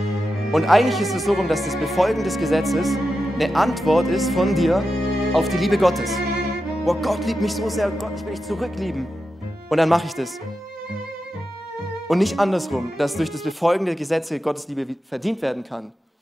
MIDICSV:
0, 0, Header, 1, 5, 480
1, 0, Start_track
1, 0, Key_signature, -4, "major"
1, 0, Tempo, 900901
1, 666, Tempo, 859599
1, 667, Time_signature, 3, 2, 24, 8
1, 2106, Tempo, 969305
1, 2586, Tempo, 921659
1, 4986, Tempo, 991736
1, 5466, Tempo, 931677
1, 5946, Tempo, 891530
1, 7124, End_track
2, 0, Start_track
2, 0, Title_t, "Cello"
2, 0, Program_c, 0, 42
2, 0, Note_on_c, 0, 72, 71
2, 187, Note_on_c, 0, 75, 68
2, 195, Note_off_c, 0, 72, 0
2, 663, Note_off_c, 0, 75, 0
2, 666, Note_on_c, 0, 73, 74
2, 1135, Note_off_c, 0, 73, 0
2, 1146, Note_on_c, 0, 73, 79
2, 1619, Note_on_c, 0, 70, 85
2, 1627, Note_off_c, 0, 73, 0
2, 2102, Note_on_c, 0, 72, 87
2, 2110, Note_off_c, 0, 70, 0
2, 2587, Note_on_c, 0, 75, 89
2, 2595, Note_off_c, 0, 72, 0
2, 3063, Note_on_c, 0, 73, 76
2, 3071, Note_off_c, 0, 75, 0
2, 3544, Note_off_c, 0, 73, 0
2, 3546, Note_on_c, 0, 72, 62
2, 4509, Note_on_c, 0, 70, 51
2, 4517, Note_off_c, 0, 72, 0
2, 4883, Note_off_c, 0, 70, 0
2, 4993, Note_on_c, 0, 72, 53
2, 5031, Note_off_c, 0, 72, 0
2, 5229, Note_on_c, 0, 72, 46
2, 5268, Note_off_c, 0, 72, 0
2, 5474, Note_on_c, 0, 72, 52
2, 5515, Note_off_c, 0, 72, 0
2, 5716, Note_on_c, 0, 72, 46
2, 5757, Note_off_c, 0, 72, 0
2, 5953, Note_on_c, 0, 70, 52
2, 5996, Note_off_c, 0, 70, 0
2, 6193, Note_on_c, 0, 70, 53
2, 6236, Note_off_c, 0, 70, 0
2, 6442, Note_on_c, 0, 73, 58
2, 6485, Note_off_c, 0, 73, 0
2, 6680, Note_on_c, 0, 73, 56
2, 6723, Note_off_c, 0, 73, 0
2, 6923, Note_on_c, 0, 73, 58
2, 6966, Note_off_c, 0, 73, 0
2, 7124, End_track
3, 0, Start_track
3, 0, Title_t, "Cello"
3, 0, Program_c, 1, 42
3, 0, Note_on_c, 1, 68, 89
3, 181, Note_off_c, 1, 68, 0
3, 184, Note_on_c, 1, 67, 107
3, 671, Note_on_c, 1, 65, 98
3, 680, Note_off_c, 1, 67, 0
3, 1154, Note_on_c, 1, 61, 110
3, 1162, Note_off_c, 1, 65, 0
3, 1986, Note_on_c, 1, 58, 100
3, 1994, Note_off_c, 1, 61, 0
3, 2107, Note_off_c, 1, 58, 0
3, 2110, Note_on_c, 1, 60, 113
3, 2579, Note_off_c, 1, 60, 0
3, 2588, Note_on_c, 1, 68, 113
3, 2949, Note_on_c, 1, 67, 98
3, 2957, Note_off_c, 1, 68, 0
3, 3064, Note_on_c, 1, 65, 114
3, 3072, Note_off_c, 1, 67, 0
3, 3544, Note_off_c, 1, 65, 0
3, 3552, Note_on_c, 1, 63, 88
3, 4725, Note_off_c, 1, 63, 0
3, 4989, Note_on_c, 1, 65, 72
3, 5473, Note_on_c, 1, 72, 84
3, 5481, Note_off_c, 1, 65, 0
3, 5961, Note_on_c, 1, 70, 90
3, 5969, Note_off_c, 1, 72, 0
3, 6438, Note_off_c, 1, 70, 0
3, 6446, Note_on_c, 1, 61, 80
3, 6567, Note_on_c, 1, 63, 74
3, 6575, Note_off_c, 1, 61, 0
3, 6693, Note_on_c, 1, 65, 79
3, 6701, Note_off_c, 1, 63, 0
3, 6806, Note_on_c, 1, 67, 77
3, 6814, Note_off_c, 1, 65, 0
3, 6916, Note_on_c, 1, 68, 90
3, 6924, Note_off_c, 1, 67, 0
3, 7124, Note_off_c, 1, 68, 0
3, 7124, End_track
4, 0, Start_track
4, 0, Title_t, "Cello"
4, 0, Program_c, 2, 42
4, 0, Note_on_c, 2, 56, 72
4, 190, Note_on_c, 2, 58, 70
4, 198, Note_off_c, 2, 56, 0
4, 432, Note_on_c, 2, 60, 70
4, 440, Note_off_c, 2, 58, 0
4, 665, Note_off_c, 2, 60, 0
4, 668, Note_on_c, 2, 61, 70
4, 1143, Note_on_c, 2, 58, 85
4, 1152, Note_off_c, 2, 61, 0
4, 1378, Note_on_c, 2, 56, 84
4, 1387, Note_off_c, 2, 58, 0
4, 1619, Note_on_c, 2, 55, 88
4, 1628, Note_off_c, 2, 56, 0
4, 1854, Note_off_c, 2, 55, 0
4, 1857, Note_on_c, 2, 53, 86
4, 2103, Note_on_c, 2, 56, 81
4, 2111, Note_off_c, 2, 53, 0
4, 2587, Note_on_c, 2, 60, 90
4, 2594, Note_off_c, 2, 56, 0
4, 3060, Note_on_c, 2, 58, 77
4, 3068, Note_off_c, 2, 60, 0
4, 3304, Note_on_c, 2, 56, 68
4, 3312, Note_off_c, 2, 58, 0
4, 3546, Note_off_c, 2, 56, 0
4, 3549, Note_on_c, 2, 56, 62
4, 4484, Note_off_c, 2, 56, 0
4, 4507, Note_on_c, 2, 55, 48
4, 4874, Note_off_c, 2, 55, 0
4, 4989, Note_on_c, 2, 56, 50
4, 5028, Note_off_c, 2, 56, 0
4, 5228, Note_on_c, 2, 56, 53
4, 5267, Note_off_c, 2, 56, 0
4, 5476, Note_on_c, 2, 56, 55
4, 5518, Note_off_c, 2, 56, 0
4, 5721, Note_on_c, 2, 56, 47
4, 5762, Note_off_c, 2, 56, 0
4, 5951, Note_on_c, 2, 51, 50
4, 5994, Note_off_c, 2, 51, 0
4, 6188, Note_on_c, 2, 51, 47
4, 6231, Note_off_c, 2, 51, 0
4, 6429, Note_on_c, 2, 56, 56
4, 6472, Note_off_c, 2, 56, 0
4, 6681, Note_on_c, 2, 56, 56
4, 6724, Note_off_c, 2, 56, 0
4, 6919, Note_on_c, 2, 56, 64
4, 6962, Note_off_c, 2, 56, 0
4, 7124, End_track
5, 0, Start_track
5, 0, Title_t, "Cello"
5, 0, Program_c, 3, 42
5, 0, Note_on_c, 3, 44, 78
5, 645, Note_off_c, 3, 44, 0
5, 659, Note_on_c, 3, 37, 78
5, 2079, Note_off_c, 3, 37, 0
5, 2107, Note_on_c, 3, 36, 96
5, 3064, Note_on_c, 3, 37, 78
5, 3072, Note_off_c, 3, 36, 0
5, 3543, Note_off_c, 3, 37, 0
5, 3546, Note_on_c, 3, 39, 64
5, 4483, Note_off_c, 3, 39, 0
5, 4501, Note_on_c, 3, 39, 49
5, 4871, Note_off_c, 3, 39, 0
5, 4988, Note_on_c, 3, 44, 65
5, 5027, Note_off_c, 3, 44, 0
5, 5223, Note_on_c, 3, 44, 54
5, 5262, Note_off_c, 3, 44, 0
5, 5476, Note_on_c, 3, 44, 58
5, 5517, Note_off_c, 3, 44, 0
5, 5720, Note_on_c, 3, 44, 59
5, 5761, Note_off_c, 3, 44, 0
5, 5951, Note_on_c, 3, 43, 59
5, 5994, Note_off_c, 3, 43, 0
5, 6198, Note_on_c, 3, 43, 60
5, 6241, Note_off_c, 3, 43, 0
5, 6438, Note_on_c, 3, 41, 70
5, 6481, Note_off_c, 3, 41, 0
5, 6690, Note_on_c, 3, 41, 66
5, 6733, Note_off_c, 3, 41, 0
5, 6922, Note_on_c, 3, 41, 64
5, 6965, Note_off_c, 3, 41, 0
5, 7124, End_track
0, 0, End_of_file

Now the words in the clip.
Und eigentlich ist es so rum, dass das Befolgen des Gesetzes eine Antwort ist von dir auf die Liebe Gottes. Boah, Gott liebt mich so sehr, Gott, ich will dich zurücklieben. Und dann mache ich das. Und nicht andersrum, dass durch das Befolgen der Gesetze Gottes Liebe verdient werden kann.